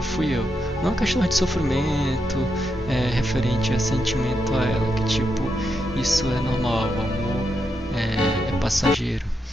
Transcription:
Already playing: F#1 F#2 F#4 A4 C#5
0.77 G#5
1.76 B5
2.77 A1 A2 E4 A4 C#5
5.47 G1 G2 B4 D5 C#6
6.83 E6
8.16 F#1 F#2 C#4 A4 F#5
8.33 F#2 C#4 F#4 C#5
8.50 F#1 F#2 C#4 A4
8.83 F#1 F#2 C#4 A4 F#5

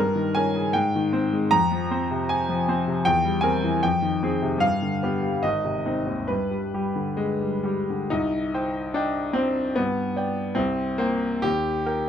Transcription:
Already playing: G2 A#4
0.15 D#3
0.35 C#4 A#4 G#5
0.56 C#3
0.73 G#2 G5
0.95 D#3
1.13 C4 C5
1.33 G#3
1.51 F2 A#5
1.72 F3
1.91 C4 C5
2.11 C3
2.29 G#5
2.49 F3
2.68 C4 C5
2.88 C3
3.05 E2 G5
3.25 G3
3.41 C4 A#4 G#5
3.64 E3
3.83 F2 G5
4.02 D#3
4.23 C4 G#4
4.42 C3
4.58 G2 F5
4.82 D3
5.03 B3 G4
5.23 G3
5.43 G#1 D#5
5.65 C3
5.86 C4 D#4
6.07 D#2
6.28 G2 B4
6.51 G3
6.74 G3 G4
6.96 D3
7.17 G#3
7.41 G3
7.63 G3 G4
7.90 D3
8.10 C2 D#4
8.54 C5 G5
8.94 D4 D#5 G5
9.33 C4 C5 G5
9.76 G2 B3
10.16 D5 G5
10.55 C2 C4
10.98 A#3 C5 G5
11.42 D#2 G4
11.86 A#4 G5

